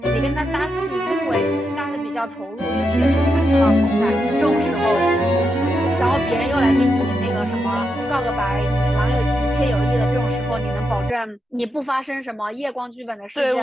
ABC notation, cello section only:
X:1
M:3/4
L:1/16
Q:1/4=137
K:Bm
V:1 name="Cello section"
B, C2 D E F2 G F2 E2 | D8- D2 z2 | G, A,2 B, C D2 E C2 A,2 | ^G, ^A,2 B, C ^D2 ^E ^G2 E2 |
^A, B,2 C D E2 F E2 D2 | C2 B,2 A, G,2 A, ^A,4 | D12- | D12 |]